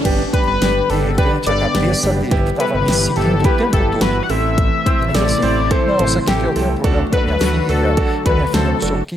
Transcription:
0.05 0.25 G1 loud
0.05 2.29 D3 medium
0.05 4.26 G3 medium
0.05 0.20 B3 loud
0.05 4.26 B3 medium
0.05 0.21 D4 loud
0.05 0.20 G4 loud
0.05 2.29 G4 medium
0.05 kick loud
0.05 closed hi-hat medium
0.05 crash medium
0.33 0.49 B3 medium
0.33 0.49 D4 medium
0.33 0.49 G4 medium
0.33 0.46 B4 medium
0.33 kick medium
0.33 closed hi-hat medium
0.47 0.57 G1 medium
0.47 0.91 B4 medium
0.62 0.81 G1 loud
0.62 0.77 B3 medium
0.62 0.77 D4 medium
0.62 0.77 G4 medium
0.62 snare loud
0.62 closed hi-hat medium
0.90 1.20 G1 medium
0.90 1.05 B3 medium
0.90 1.05 D4 medium
0.90 1.05 G4 medium
0.90 1.18 A4 medium
0.90 open hi-hat medium
1.18 1.34 B3 loud
1.18 1.34 D4 medium
1.18 1.34 G4 loud
1.18 1.31 B4 loud
1.18 kick loud
1.18 closed hi-hat medium
1.46 1.66 G1 loud
1.46 1.62 B3 medium
1.46 1.62 D4 medium
1.46 1.62 A4 medium
1.46 1.99 D5 loud
1.46 closed hi-hat medium
1.75 1.95 G1 loud
1.75 1.90 B3 medium
1.75 1.90 D4 medium
1.75 1.90 G4 medium
1.75 snare loud
1.75 closed hi-hat medium
2.03 2.23 F#1 medium
2.03 2.19 B3 medium
2.03 2.19 D4 medium
2.03 2.19 G4 medium
2.03 open hi-hat medium
2.31 2.51 G1 loud
2.31 6.80 E3 medium
2.31 2.47 B3 loud
2.31 2.47 E4 loud
2.31 2.47 G4 loud
2.31 4.28 G4 medium
2.31 kick loud
2.31 closed hi-hat medium
2.60 2.75 B3 medium
2.60 2.75 E4 medium
2.60 2.75 A4 medium
2.60 2.73 B4 medium
2.60 closed hi-hat medium
2.74 2.84 G1 loud
2.74 3.14 B4 loud
2.88 3.08 G1 loud
2.88 3.04 B3 medium
2.88 3.04 E4 medium
2.88 3.04 G4 medium
2.88 snare loud
2.88 closed hi-hat medium
3.16 3.46 G1 loud
3.16 3.32 B3 medium
3.16 3.32 E4 medium
3.16 3.32 G4 medium
3.16 3.46 A4 medium
3.16 open hi-hat medium
3.44 3.60 B3 loud
3.44 3.60 E4 medium
3.44 3.60 G4 loud
3.44 3.73 B4 loud
3.44 kick loud
3.44 closed hi-hat medium
3.73 3.93 G1 loud
3.73 3.88 B3 medium
3.73 3.88 E4 medium
3.73 3.88 G4 medium
3.73 3.99 A4 loud
3.73 kick medium
3.73 closed hi-hat medium
4.01 4.21 G1 loud
4.01 4.17 B3 medium
4.01 4.17 E4 medium
4.01 4.17 F#4 medium
4.01 4.24 B4 loud
4.01 snare loud
4.01 closed hi-hat medium
4.23 4.32 F#5 medium
4.29 4.69 A1 loud
4.29 6.82 C3 medium
4.29 9.05 A3 medium
4.29 4.75 C4 medium
4.29 6.82 E4 medium
4.29 4.75 E4 medium
4.29 4.75 A4 medium
4.29 5.16 E5 loud
4.29 open hi-hat medium
4.58 kick loud
4.58 closed hi-hat medium
4.86 5.02 C4 medium
4.86 5.02 E4 medium
4.86 5.02 C5 medium
4.86 kick medium
4.86 closed hi-hat medium
5.00 5.10 A1 loud
5.14 5.34 A1 loud
5.14 5.30 C4 medium
5.14 5.30 E4 medium
5.14 5.30 A4 medium
5.14 5.73 D5 loud
5.14 snare loud
5.14 closed hi-hat medium
5.42 5.73 A1 loud
5.42 5.58 C4 medium
5.42 5.58 E4 medium
5.42 5.58 C5 medium
5.42 open hi-hat medium
5.71 5.86 C4 loud
5.71 5.86 E4 medium
5.71 5.86 A4 loud
5.71 6.27 C5 loud
5.71 kick loud
5.71 closed hi-hat medium
5.99 6.19 A1 loud
5.99 6.15 C4 medium
5.99 6.15 E4 medium
5.99 6.15 A4 medium
5.99 closed hi-hat medium
6.27 6.48 A1 loud
6.27 6.43 C4 medium
6.27 6.43 E4 medium
6.27 6.67 G4 medium
6.27 6.43 A4 medium
6.27 snare loud
6.27 closed hi-hat medium
6.56 6.76 C2 medium
6.56 6.71 C4 medium
6.56 6.71 E4 medium
6.56 6.71 A4 medium
6.56 open hi-hat medium
6.84 7.04 D2 loud
6.84 9.05 D3 medium
6.84 9.05 F#3 medium
6.84 7.00 D4 loud
6.84 7.00 F#4 loud
6.84 9.05 F#4 medium
6.84 7.00 A4 loud
6.84 kick loud
6.84 closed hi-hat medium
7.12 7.28 D4 medium
7.12 7.28 F#4 medium
7.12 7.28 A4 medium
7.12 7.26 B4 loud
7.12 kick medium
7.12 closed hi-hat medium
7.27 7.37 D2 loud
7.27 7.66 B4 loud
7.41 7.61 D2 loud
7.41 7.56 D4 medium
7.41 7.56 F#4 medium
7.41 7.56 A4 medium
7.41 snare loud
7.41 closed hi-hat medium
7.69 7.99 D2 loud
7.69 7.85 D4 medium
7.69 7.85 F#4 medium
7.69 8.22 A4 loud
7.69 7.85 B4 medium
7.69 open hi-hat medium
7.97 8.13 D4 loud
7.97 8.13 F#4 medium
7.97 8.13 A4 loud
7.97 kick loud
7.97 closed hi-hat medium
8.26 8.46 D2 loud
8.26 8.41 D4 medium
8.26 8.41 F#4 medium
8.26 8.41 A4 medium
8.26 8.52 B4 loud
8.26 kick medium
8.26 closed hi-hat medium
8.54 8.74 D2 loud
8.54 8.69 D4 medium
8.54 8.69 F#4 medium
8.54 8.94 A4 medium
8.54 8.69 C5 medium
8.54 snare loud
8.54 closed hi-hat medium
8.82 9.02 F#1 medium
8.82 8.98 D4 medium
8.82 8.98 F#4 medium
8.82 8.98 A4 medium
8.82 closed hi-hat medium

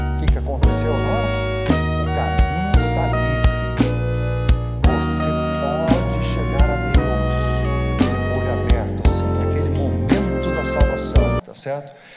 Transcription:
0.00 0.59 C#2 loud
0.00 0.61 A#3 medium
0.00 0.62 D#4 medium
0.00 0.64 F#4 medium
0.00 0.64 G#4 medium
0.00 0.25 A#4 medium
0.00 0.65 C#5 medium
0.00 0.25 D#5 medium
0.00 0.30 F#5 loud
0.27 kick loud
0.27 ride medium
0.61 1.64 G#1 loud
0.61 1.65 G#2 medium
0.61 1.56 A#3 medium
0.61 1.56 D#4 medium
0.61 1.57 F#4 medium
0.61 1.65 F#4 medium
0.61 1.57 G#4 medium
0.61 0.71 B4 medium
0.61 kick loud
0.61 ride medium
0.66 1.66 A#4 medium
0.66 1.66 C#5 loud
0.71 1.61 C#5 medium
0.99 ride soft
1.33 ride medium
1.67 2.70 D#2 medium
1.67 2.62 A#3 medium
1.67 2.62 D#4 medium
1.67 2.62 F#4 medium
1.67 2.63 G#4 medium
1.67 2.63 A#4 medium
1.67 2.05 D#5 loud
1.67 snare loud
1.67 clap loud
1.67 ride medium
2.04 2.70 A#4 medium
2.04 2.71 C#5 medium
2.04 2.75 F#5 loud
2.04 ride soft
2.38 kick loud
2.38 ride medium
2.73 3.75 A#1 loud
2.73 3.75 A#2 medium
2.73 3.67 D#4 medium
2.73 3.68 F#4 medium
2.73 2.81 A4 medium
2.73 3.10 A#4 medium
2.73 3.10 F5 loud
2.73 kick loud
2.73 ride medium
2.83 3.72 A#4 medium
3.09 3.76 F#4 medium
3.09 3.76 A#4 medium
3.09 3.76 D#5 loud
3.09 ride soft
3.44 kick loud
3.44 ride medium
3.77 4.84 A#1 loud
3.77 4.80 A#2 medium
3.77 4.72 A#3 medium
3.77 4.72 D4 medium
3.77 4.81 D4 medium
3.77 4.72 F4 medium
3.77 4.73 G#4 medium
3.77 4.81 G#4 medium
3.77 4.73 B4 medium
3.77 snare loud
3.77 clap loud
3.77 ride medium
3.81 4.59 B4 medium
4.14 ride soft
4.49 kick loud
4.49 ride medium
4.83 5.85 D#2 loud
4.83 6.90 D#3 medium
4.83 5.85 D#3 medium
4.83 6.91 F#3 medium
4.83 5.77 A#3 medium
4.83 6.91 A#3 medium
4.83 6.91 C#4 medium
4.83 5.77 D#4 medium
4.83 4.91 D#4 medium
4.83 5.78 F#4 medium
4.83 5.79 C#5 medium
4.83 5.18 D#5 loud
4.83 5.78 F5 medium
4.83 kick loud
4.83 ride medium
4.87 5.19 F#4 medium
4.87 5.19 A#4 medium
4.87 6.94 F5 medium
5.20 5.91 F#4 medium
5.20 6.21 A#4 medium
5.20 5.86 D#5 loud
5.20 ride soft
5.54 ride medium
5.88 6.90 A#1 medium
5.88 6.84 F#3 medium
5.88 6.82 A#3 medium
5.88 6.83 D#4 medium
5.88 6.92 F4 medium
5.88 6.84 C#5 medium
5.88 6.61 C#5 medium
5.88 6.84 F5 medium
5.88 snare loud
5.88 clap loud
5.88 ride medium
5.92 6.92 F#4 medium
6.25 ride soft
6.59 6.95 F5 loud
6.59 kick medium
6.59 ride medium
6.94 7.96 B1 loud
6.94 7.96 B2 medium
6.94 9.01 F#3 medium
6.94 9.01 G#3 medium
6.94 7.88 G#3 medium
6.94 9.01 B3 medium
6.94 7.89 B3 medium
6.94 9.01 D#4 medium
6.94 7.89 D#4 medium
6.94 7.96 F#4 medium
6.94 7.89 F#4 medium
6.94 9.01 G#4 medium
6.94 7.96 G#4 medium
6.94 7.90 B4 medium
6.94 7.65 D#5 loud
6.94 kick loud
6.94 ride medium
7.30 ride soft
7.64 8.00 C#5 loud
7.64 ride medium
7.99 9.01 F#1 medium
7.99 8.93 G#3 medium
7.99 8.93 B3 medium
7.99 8.94 D#4 medium
7.99 8.94 F#4 medium
7.99 8.89 F#4 medium
7.99 8.89 G#4 medium
7.99 8.07 G#4 medium
7.99 8.75 D#5 loud
7.99 snare loud
7.99 clap loud
7.99 ride medium
8.09 8.98 A#4 medium
8.35 ride soft
8.69 kick loud
8.69 ride medium
9.04 10.10 F1 loud
9.04 11.12 F3 medium
9.04 9.98 G3 medium
9.04 11.12 A3 medium
9.04 9.99 C4 medium
9.04 11.12 C4 medium
9.04 10.07 C4 medium
9.04 9.99 D#4 medium
9.04 11.12 D#4 medium
9.04 10.07 D#4 medium
9.04 9.99 F4 medium
9.04 11.12 G4 medium
9.04 9.72 A4 medium
9.04 10.00 A4 medium
9.04 kick loud
9.04 ride medium
9.41 ride soft
9.75 ride medium
10.09 11.12 C2 loud
10.09 11.04 G3 medium
10.09 11.04 C4 medium
10.09 11.05 D#4 medium
10.09 11.04 F4 medium
10.09 11.05 G4 medium
10.09 11.13 A4 medium
10.09 11.13 C5 loud
10.09 snare loud
10.09 clap loud
10.09 ride medium
10.13 11.13 D#4 medium
10.46 ride soft
10.80 kick loud
10.80 ride medium
11.15 11.39 A#1 loud
11.15 11.39 A#2 medium
11.15 11.39 F#3 medium
11.15 11.39 G#3 medium
11.15 11.39 B3 medium
11.15 11.39 D4 medium
11.15 11.39 F4 medium
11.15 11.39 G#4 medium
11.15 11.23 A4 medium
11.15 11.39 D5 loud
11.15 kick loud
11.15 ride medium
11.24 11.39 A#4 medium

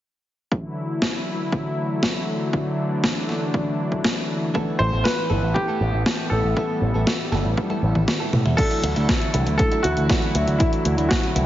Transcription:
0.52 4.51 D3 medium
0.52 8.54 E3 medium
0.52 4.51 F#3 medium
0.52 4.51 A3 medium
0.52 2.51 E4 medium
0.52 kick loud
1.02 kick loud
1.02 snare loud
1.52 kick loud
2.03 kick loud
2.03 snare loud
2.53 4.53 D4 medium
2.53 kick loud
3.04 kick loud
3.04 snare loud
3.29 snare soft
3.54 kick loud
3.92 kick medium
4.04 kick loud
4.04 snare loud
4.54 4.90 A3 medium
4.54 6.55 A3 medium
4.54 8.54 B3 medium
4.54 4.90 B3 medium
4.54 4.90 E4 medium
4.54 4.90 A4 medium
4.54 kick loud
4.79 4.90 A1 medium
4.79 5.06 C5 loud
4.92 5.02 A1 medium
4.92 5.10 A3 medium
4.92 5.10 B3 medium
4.92 5.10 E4 medium
4.92 5.10 A4 medium
5.04 5.57 B4 loud
5.04 kick loud
5.04 snare loud
5.30 5.40 G1 medium
5.30 5.65 A3 medium
5.30 5.65 B3 medium
5.30 5.65 E4 medium
5.30 5.65 A4 medium
5.43 5.52 A1 medium
5.54 6.33 G4 medium
5.54 kick loud
5.68 6.03 A3 medium
5.68 6.03 B3 medium
5.68 6.03 E4 medium
5.68 6.03 A4 medium
5.81 5.90 A1 medium
5.93 6.03 A1 medium
6.06 6.54 A3 medium
6.06 6.54 B3 medium
6.06 6.54 E4 medium
6.06 6.54 A4 medium
6.06 kick loud
6.06 snare loud
6.30 6.41 A1 medium
6.30 8.03 A4 medium
6.44 6.53 A1 medium
6.56 8.56 G3 medium
6.56 6.91 A3 medium
6.56 6.92 B3 medium
6.56 6.92 E4 medium
6.56 6.92 A4 medium
6.56 kick loud
6.82 6.91 A1 medium
6.94 7.04 A1 medium
6.94 7.12 A3 medium
6.94 7.12 B3 medium
6.94 7.12 E4 medium
6.94 7.12 A4 medium
7.07 kick loud
7.07 snare loud
7.32 7.42 G1 medium
7.32 7.67 A3 medium
7.32 7.67 B3 medium
7.32 7.67 E4 medium
7.32 7.67 A4 medium
7.32 snare soft
7.45 7.54 A1 medium
7.57 kick loud
7.57 high tom medium
7.70 8.05 A3 medium
7.70 8.05 B3 medium
7.70 8.05 E4 medium
7.70 8.05 A4 loud
7.70 high tom medium
7.82 7.92 A1 medium
7.95 8.05 A1 medium
7.95 kick medium
7.95 mid tom medium
8.08 kick loud
8.08 snare loud
8.08 mid tom medium
8.20 8.55 A3 medium
8.20 8.55 B3 medium
8.20 8.55 E4 medium
8.20 8.55 A4 medium
8.33 8.43 A2 medium
8.33 mid tom medium
8.46 8.55 E2 medium
8.46 mid tom medium
8.57 11.46 D3 medium
8.57 11.46 E3 medium
8.57 11.46 F#3 medium
8.57 8.93 A3 medium
8.57 11.46 A3 medium
8.57 8.93 D4 medium
8.57 11.46 E4 medium
8.57 8.93 E4 medium
8.57 8.93 F#4 medium
8.57 9.55 A4 loud
8.57 kick loud
8.57 closed hi-hat medium
8.57 crash medium
8.71 closed hi-hat soft
8.83 8.93 D2 medium
8.83 closed hi-hat medium
8.96 9.06 D2 medium
8.96 9.14 A3 medium
8.96 9.14 D4 medium
8.96 9.14 E4 medium
8.96 9.14 F#4 medium
8.96 closed hi-hat soft
9.09 kick loud
9.09 snare loud
9.09 closed hi-hat medium
9.22 closed hi-hat soft
9.33 9.44 C2 medium
9.33 9.69 A3 medium
9.33 9.69 D4 medium
9.33 9.69 E4 medium
9.33 9.69 F#4 medium
9.33 closed hi-hat medium
9.47 9.56 D2 medium
9.47 closed hi-hat soft
9.58 9.84 A4 loud
9.58 kick loud
9.58 closed hi-hat medium
9.71 10.07 A3 medium
9.71 10.07 D4 medium
9.71 10.07 E4 medium
9.71 10.07 F#4 loud
9.71 closed hi-hat soft
9.83 9.94 D2 medium
9.83 10.55 F#4 loud
9.83 closed hi-hat medium
9.97 10.07 D2 medium
9.97 closed hi-hat soft
10.09 10.57 A3 medium
10.09 10.57 D4 medium
10.09 10.57 E4 medium
10.09 10.57 F#4 medium
10.09 kick loud
10.09 snare loud
10.09 closed hi-hat medium
10.22 closed hi-hat soft
10.35 10.44 D2 medium
10.35 closed hi-hat medium
10.47 10.57 D2 medium
10.47 closed hi-hat soft
10.59 10.95 A3 medium
10.59 10.95 D4 medium
10.59 11.06 E4 medium
10.59 10.95 E4 medium
10.59 10.95 F#4 medium
10.59 kick loud
10.59 closed hi-hat medium
10.73 closed hi-hat soft
10.85 10.95 D2 medium
10.85 closed hi-hat medium
10.98 11.07 D2 medium
10.98 11.16 A3 medium
10.98 11.16 D4 medium
10.98 11.16 E4 medium
10.98 11.16 F#4 medium
10.98 closed hi-hat soft
11.09 11.46 F#4 medium
11.09 kick loud
11.09 snare loud
11.09 closed hi-hat medium
11.23 closed hi-hat soft
11.35 11.45 C2 medium
11.35 11.46 A3 medium
11.35 11.46 D4 medium
11.35 11.46 E4 medium
11.35 11.46 F#4 medium
11.35 closed hi-hat medium

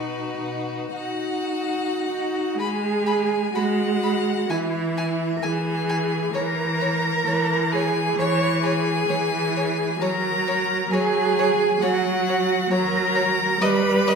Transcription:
0.00 0.21 B2 soft
0.00 0.92 D#4 soft
0.00 0.92 F#4 soft
0.00 0.93 B4 medium
0.35 0.93 B2 soft
0.93 2.05 D#4 soft
0.93 2.59 F#4 medium
0.93 2.06 F#4 soft
0.93 2.54 F#5 medium
2.08 2.57 D#4 soft
2.08 2.59 F#4 soft
2.58 3.43 G#3 medium
2.58 3.53 G#4 medium
2.58 3.56 G#5 medium
2.58 2.67 B5 medium
3.07 3.15 B5 medium
3.53 4.38 G#3 medium
3.53 4.51 F#4 medium
3.53 4.51 F#5 medium
3.53 3.63 B5 medium
4.03 4.11 B5 soft
4.49 5.32 E3 medium
4.49 5.38 E4 medium
4.49 5.45 E5 medium
4.49 4.58 G#5 medium
4.98 5.06 G#5 medium
5.36 5.44 A#4 medium
5.42 6.24 E3 medium
5.42 6.33 G#4 medium
5.42 5.51 G#5 medium
5.42 6.35 G#5 medium
5.89 5.97 G#5 medium
6.33 7.14 E3 medium
6.33 7.74 A#4 loud
6.33 6.43 C#5 medium
6.33 7.73 A#5 medium
6.81 6.89 C#5 medium
7.26 8.08 E3 medium
7.26 7.35 C#5 medium
7.72 8.21 G#4 medium
7.72 7.83 C#5 medium
7.72 8.18 G#5 medium
8.16 8.97 E3 medium
8.16 8.63 C#5 loud
8.16 8.65 C#6 medium
8.20 8.28 C#5 medium
8.63 9.98 G#4 medium
8.63 8.73 C#5 medium
8.63 10.03 G#5 medium
9.08 9.89 E3 medium
9.08 9.17 C#5 medium
9.57 9.65 C#5 medium
10.00 10.80 F#3 medium
10.00 10.93 A#4 loud
10.00 10.10 C#5 medium
10.00 10.93 A#5 medium
10.48 10.56 C#5 medium
10.90 11.70 F#3 medium
10.90 11.85 G#4 loud
10.90 11.01 C#5 medium
10.90 11.82 G#5 medium
11.39 11.47 C#5 medium
11.80 12.61 F#3 medium
11.80 12.74 F#4 medium
11.80 11.90 C#5 medium
11.80 12.72 F#5 medium
12.29 12.37 C#5 medium
12.70 13.50 F#3 medium
12.70 13.63 A#4 loud
12.70 12.79 C#5 medium
12.70 13.63 A#5 medium
13.15 13.23 C#5 medium
13.60 14.15 G3 medium
13.60 14.15 B4 loud
13.60 13.70 D#5 medium
13.60 14.15 B5 loud
14.07 14.15 D#5 medium

